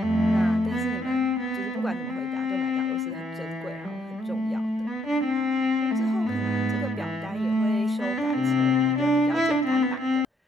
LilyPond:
\new Staff \with { instrumentName = "Cello" } { \time 6/8 \key c \major \tempo 4. = 58 <f, a>4 b8 c'8 b8 a16 b16 | c'4. e4 g8 | a4 b16 d'16 c'4 a8 | <gis, b>4 e8 a4 b16 d'16 |
<c c'>4 d'8 e'16 d'16 c'16 b16 c'8 | }